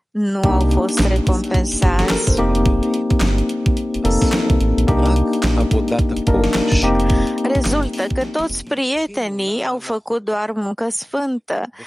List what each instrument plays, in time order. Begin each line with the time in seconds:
0.44 analog synth bass C2, tine electric piano A#3 D4 D#4 G4, kick, closed hi-hat
0.61 closed hi-hat
0.71 closed hi-hat
0.89 closed hi-hat
0.98 analog synth bass A#1, snare, clap, closed hi-hat
1.16 closed hi-hat
1.27 kick, closed hi-hat
1.44 closed hi-hat
1.54 kick, closed hi-hat
1.72 analog synth bass G1, closed hi-hat
1.82 analog synth bass G1, tine electric piano G4, kick, closed hi-hat
1.99 tine electric piano A4, snare, closed hi-hat
2.09 analog synth bass G1, tine electric piano A#4, snare, clap, closed hi-hat
2.27 analog synth bass G1, tine electric piano C5, kick, closed hi-hat
2.37 analog synth bass F1, tine electric piano A#3 C4 D#4 G4, closed hi-hat
2.55 closed hi-hat
2.66 kick, closed hi-hat
2.83 closed hi-hat
2.94 closed hi-hat
3.10 kick, closed hi-hat
3.20 analog synth bass G1, snare, clap, closed hi-hat
3.38 closed hi-hat
3.49 closed hi-hat
3.66 kick, closed hi-hat
3.77 closed hi-hat
3.94 analog synth bass F1, closed hi-hat
4.04 analog synth bass F1, tine electric piano A#3 C4 D#4 A4, closed hi-hat
4.22 kick, snare, closed hi-hat
4.32 snare, clap, closed hi-hat
4.50 analog synth bass C2, kick, closed hi-hat
4.60 analog synth bass A1, closed hi-hat
4.77 analog synth bass A#1, closed hi-hat
4.87 analog synth bass C2, tine electric piano A#3 D4 D#4 G4, kick, closed hi-hat
5.06 closed hi-hat
5.16 closed hi-hat
5.33 closed hi-hat
5.43 analog synth bass A#1, snare, clap, closed hi-hat
5.61 closed hi-hat
5.71 kick, closed hi-hat
5.88 closed hi-hat
5.99 kick, closed hi-hat
6.16 analog synth bass G1, closed hi-hat
6.27 analog synth bass G1, tine electric piano A#3 D4 D#4 A#4, kick, closed hi-hat
6.44 snare, closed hi-hat
6.54 analog synth bass G1, snare, clap, closed hi-hat
6.72 analog synth bass G1, kick, closed hi-hat
6.82 analog synth bass F1, tine electric piano A#3 C4 D#4 G4, closed hi-hat
7.00 closed hi-hat
7.10 kick, closed hi-hat
7.27 closed hi-hat
7.38 closed hi-hat
7.55 kick, closed hi-hat
7.65 analog synth bass G1, snare, clap, closed hi-hat
7.83 closed hi-hat
7.93 open hi-hat
8.10 kick, closed hi-hat
8.21 snare, closed hi-hat
8.39 analog synth bass F1, snare, closed hi-hat
8.49 analog synth bass F1, closed hi-hat
8.67 snare, closed hi-hat
8.77 tine electric piano G4, snare, closed hi-hat
8.94 analog synth bass C2, tine electric piano A4, closed hi-hat
9.05 analog synth bass F1, snare, open hi-hat
9.22 analog synth bass G1, tine electric piano A#4, snare, closed hi-hat